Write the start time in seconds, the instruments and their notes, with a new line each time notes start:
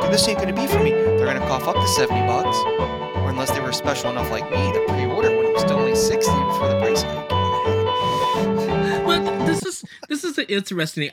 0.00 upright bass A1, steel-string acoustic guitar A2 E3 G3 C#4 G4 A4, clean electric guitar C#5, honky-tonk piano C#5 E5 A5
0.22 steel-string acoustic guitar G3 C#4 G4 A4, honky-tonk piano C#5 E5 A5, muted upright bass stroke
0.35 upright bass C#2, steel-string acoustic guitar G3 C#4 G4 A4, honky-tonk piano C#5 E5 G5
0.56 steel-string acoustic guitar G3 C#4 G4 A4, honky-tonk piano C#5 E5 A5, muted upright bass stroke
0.69 upright bass E2, steel-string acoustic guitar A2 E3 G3 C#4 G4 A4, clean electric guitar A4, honky-tonk piano C#5 E5 A5
0.91 steel-string acoustic guitar G3 C#4 G4 A4, honky-tonk piano C#5 E5 F#5
1.04 upright bass G2, steel-string acoustic guitar G3 C#4 G4 A4, honky-tonk piano C#5 E5 F#5
1.25 steel-string acoustic guitar G3 C#4 G4 A4, honky-tonk piano C#5 E5 A5, clean electric guitar D5, muted upright bass stroke
1.39 upright bass D2, steel-string acoustic guitar D3 A3 D4 F#4 A4, honky-tonk piano D5 F#5 A5
1.60 steel-string acoustic guitar F#4 A4, honky-tonk piano D5 F#5 B5, muted upright bass stroke
1.64 steel-string acoustic guitar D4
1.74 upright bass F#2, steel-string acoustic guitar A3 D4 F#4 A4, clean electric guitar B4, honky-tonk piano D5 F#5 B5
1.95 steel-string acoustic guitar D4 F#4 A4, clean electric guitar A4, honky-tonk piano D5 F#5 A5, muted upright bass stroke
2.08 upright bass G2, steel-string acoustic guitar D3 A3 D4 F#4 A4, clean electric guitar F#4, honky-tonk piano D5 F#5 A5
2.30 steel-string acoustic guitar D4 F#4 A4, honky-tonk piano D5 F#5 A5
2.43 upright bass A2, steel-string acoustic guitar A3, clean electric guitar B4, honky-tonk piano D5 F#5 B5
2.47 steel-string acoustic guitar D4 F#4 A4
2.65 steel-string acoustic guitar D4 F#4 A4, clean electric guitar A4, honky-tonk piano D5 F#5 A5, muted upright bass stroke
2.78 upright bass D2, steel-string acoustic guitar D3 A3 D4 F#4 A4, clean electric guitar B4, honky-tonk piano D5 F#5 B5
3.00 steel-string acoustic guitar D4 F#4 A4, honky-tonk piano D5 F#5 A5, muted upright bass stroke
3.14 upright bass F#2, steel-string acoustic guitar A3 D4 F#4 A4, honky-tonk piano D5 F#5 A5
3.35 steel-string acoustic guitar D4 F#4 A4, honky-tonk piano D5 F#5 A5, muted upright bass stroke
3.48 upright bass A2, steel-string acoustic guitar D3 A3 D4 F#4 A4, clean electric guitar D5, honky-tonk piano D5 F#5 A5
3.70 steel-string acoustic guitar D4 F#4 A4, honky-tonk piano D5 F#5 A5, muted upright bass stroke
3.84 upright bass B2, steel-string acoustic guitar A3 D4 F#4 A4, honky-tonk piano D5 F#5 A5
4.04 steel-string acoustic guitar D4 F#4 A4, clean electric guitar D5, honky-tonk piano D5 F#5 B5, muted upright bass stroke
4.18 upright bass D2, steel-string acoustic guitar D3 A3 D4 F#4 A4, honky-tonk piano D5 F#5 A5
4.39 steel-string acoustic guitar D4 F#4 A4, honky-tonk piano D5 F#5 A5, muted upright bass stroke
4.52 upright bass F#2, steel-string acoustic guitar A3 D4 F#4 A4, clean electric guitar B4, honky-tonk piano D5 F#5 A5
4.73 steel-string acoustic guitar D4 F#4 A4, clean electric guitar A4, honky-tonk piano D5 F#5 B5, muted upright bass stroke
4.85 upright bass G2, steel-string acoustic guitar D3 A3 D4 F#4 A4, clean electric guitar F#4, honky-tonk piano D5 F#5 A5
5.09 steel-string acoustic guitar D4 F#4 A4, honky-tonk piano D5 F#5 B5, muted upright bass stroke
5.20 upright bass A2, steel-string acoustic guitar A3 D4 F#4 A4, clean electric guitar A4, honky-tonk piano D5 F#5 A5
5.43 steel-string acoustic guitar D4 F#4 A4, honky-tonk piano D5 F#5 A5, muted upright bass stroke
5.55 upright bass A1, steel-string acoustic guitar A2 E3 G3 C#4 G4 A4, clean electric guitar C#5, honky-tonk piano C#5 E5 A5
5.77 steel-string acoustic guitar G3 C#4 G4 A4, clean electric guitar A4, honky-tonk piano C#5 E5 A5, muted upright bass stroke
5.90 upright bass C#2, steel-string acoustic guitar G3 C#4 G4 A4, honky-tonk piano C#5 E5 A5
6.12 steel-string acoustic guitar G3 C#4 G4 A4, honky-tonk piano C#5 E5 A5
6.25 upright bass E2, steel-string acoustic guitar A2 E3 G3 C#4 G4 A4, clean electric guitar B4, honky-tonk piano C#5 E5 A5
6.48 steel-string acoustic guitar G3 C#4 G4 A4, honky-tonk piano C#5 E5 A5, muted upright bass stroke
6.60 upright bass G2, steel-string acoustic guitar G3 C#4 G4 A4, honky-tonk piano C#5 E5 A5, clean electric guitar C#5
6.81 steel-string acoustic guitar G3 C#4 G4 A4, clean electric guitar A4, honky-tonk piano C#5 E5 G5, muted upright bass stroke
6.94 upright bass D2, steel-string acoustic guitar D3 A3 D4 F#4 A4, clean electric guitar D5, honky-tonk piano D5 F#5 A5
7.15 steel-string acoustic guitar D4 F#4 A4, honky-tonk piano D5 F#5 A5
7.30 upright bass F#2, steel-string acoustic guitar D3 A3 D4 F#4 A4, clean electric guitar B4, honky-tonk piano D5 F#5 A5
7.51 steel-string acoustic guitar D4 F#4 A4, honky-tonk piano D5 F#5 A5
7.64 upright bass G2, steel-string acoustic guitar A3 D4 F#4 A4, clean electric guitar A4, honky-tonk piano D5 F#5 B5
7.85 steel-string acoustic guitar D4 F#4 A4, clean electric guitar B4, honky-tonk piano D5 F#5 A5, muted upright bass stroke
7.99 upright bass G#1, steel-string acoustic guitar D3 A3 D4 F#4 A4, honky-tonk piano D5 F#5 B5
8.20 steel-string acoustic guitar D4 F#4 A4, clean electric guitar B4, honky-tonk piano D5 F#5 A5, muted upright bass stroke
8.33 upright bass A1, steel-string acoustic guitar A2 E3 G3 C#4 G4 A4, clean electric guitar A4, honky-tonk piano C#5 E5 A5
8.56 steel-string acoustic guitar G3 C#4 G4 A4, honky-tonk piano C#5 E5 A5, muted upright bass stroke
8.68 upright bass C#2, steel-string acoustic guitar A2 E3 G3 C#4 G4 A4, clean electric guitar G4, honky-tonk piano C#5 E5 A5
8.91 steel-string acoustic guitar G3 C#4 G4 A4, honky-tonk piano C#5 E5 A5, muted upright bass stroke
9.03 upright bass C#2, steel-string acoustic guitar G3 C#4 G4 A4, honky-tonk piano C#5 E5 A5
9.25 upright bass A1, steel-string acoustic guitar G3 C#4 G4 A4, honky-tonk piano C#5 E5 A5
9.39 upright bass A1, steel-string acoustic guitar A2 E3 G3 C#4 G4 A4, honky-tonk piano C#5 E5 A5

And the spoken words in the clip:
This ain't going to be for me. They're going to cough up to seventy bucks, or unless they were special enough like me to pre-order when it was still only sixty before the price hike. But hey, But this is this is an interesting.